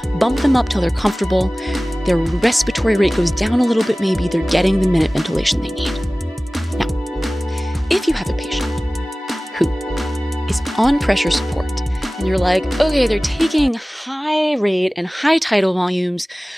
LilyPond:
<<
  \new Staff \with { instrumentName = "String section" } { \time 4/4 \key g \major \tempo 4 = 175 << { b''1~ | b''1~ | b''1~ | b''1~ |
b''1 | b''1~ | b''1~ | b''1~ |
b''1~ | b''1 | } \\ { <fis'' a''>2.~ <fis'' a''>8 <d'' e''>8~ | <d'' e''>1~ | <d'' e''>1~ | <d'' e''>1~ |
<d'' e''>1 | <fis'' a''>1~ | <fis'' a''>1~ | <fis'' a''>1~ |
<fis'' a''>2.~ <fis'' a''>8 <d'' e''>8~ | <d'' e''>1 | } >> }
  \new Staff \with { instrumentName = "FM electric piano" } { \time 4/4 \key g \major <d' fis' a' b'>8. <d' fis' a' b'>2~ <d' fis' a' b'>8. r8 | <d' e' fis' b'>8. <d' e' fis' b'>2.~ <d' e' fis' b'>16 | <d' e' fis' b'>8. <d' e' fis' b'>2.~ <d' e' fis' b'>16 | <d' e' fis' b'>8. <d' e' fis' b'>2.~ <d' e' fis' b'>16 |
<d' e' fis' b'>8. <d' e' fis' b'>2~ <d' e' fis' b'>8. <d' e' fis' b'>16 r16 | <d' fis' a' b'>8. <d' fis' a' b'>2.~ <d' fis' a' b'>16 | <d' fis' a' b'>8. <d' fis' a' b'>2.~ <d' fis' a' b'>16 | <d' fis' a' b'>8. <d' fis' a' b'>2.~ <d' fis' a' b'>16 |
<d' fis' a' b'>8. <d' fis' a' b'>2~ <d' fis' a' b'>8. <d' e' fis' b'>16 r16 | <d' e' fis' b'>8. <d' e' fis' b'>2.~ <d' e' fis' b'>16 | }
  \new Staff \with { instrumentName = "Sub bass" } { \clef bass \time 4/4 \key g \major g,,16 r8 g,,16 d,4 b,,8. d,,16 r8 c,8 | c,16 r8 c,16 g,,2 r8 g,,16 r16 | c,16 r8 c,16 g,,4 e,16 r4. r16 | c,16 r8 c,16 g,,2 r8 g,,16 r16 |
c,16 r8 c,16 g,,4 e,16 r8. e,8 c,16 g,,16 | g,,16 r8 g,,16 d,2 r8 d,,16 r16 | g,,16 r8 g,,16 d,4 b,,16 r4. r16 | g,,16 r8 g,,16 d,2 r8 d,,16 r16 |
g,,16 r8 g,,16 d,4 b,,8. d,,16 r8 c,8 | c,16 r8 c,16 g,,2 r8 g,,16 r16 | }
  \new DrumStaff \with { instrumentName = "Drums" } \drummode { \time 4/4 <hh bd>8 hh16 hh16 <hh sn>8 <hh bd>8 hh8 <hh bd>16 hh16 <hh sn>16 hh16 hh8 | <hh bd>8 hh8 <hh sn>8 hh8 hh8 <hh bd sn>8 <hh sn>16 hh16 hh8 | <hh bd>8 hh8 <hh sn>8 <hh bd>8 hh8 hh8 <hh sn>16 hh16 hh8 | <hh bd>8 hh8 <hh sn>8 hh8 hh8 <hh bd sn>8 <hh sn>16 hh16 hh8 |
<hh bd>8 hh16 hh16 <hh sn>8 <hh bd>8 hh8 <hh bd>16 hh16 <hh sn>16 hh16 hh8 | <hh bd>8 hh8 <hh sn>8 hh8 hh8 <hh bd sn>8 <hh sn>16 hh16 hh8 | <hh bd>8 hh8 <hh sn>8 <hh bd>8 hh8 hh8 <hh sn>16 hh16 hh8 | <hh bd>8 hh8 <hh sn>8 hh8 hh8 <hh bd sn>8 <hh sn>16 hh16 hh8 |
<hh bd>8 hh16 hh16 <hh sn>8 <hh bd>8 hh8 <hh bd>16 hh16 <hh sn>16 hh16 hh8 | <hh bd>8 hh8 <hh sn>8 hh8 hh8 <hh bd sn>8 <hh sn>16 hh16 hh8 | }
>>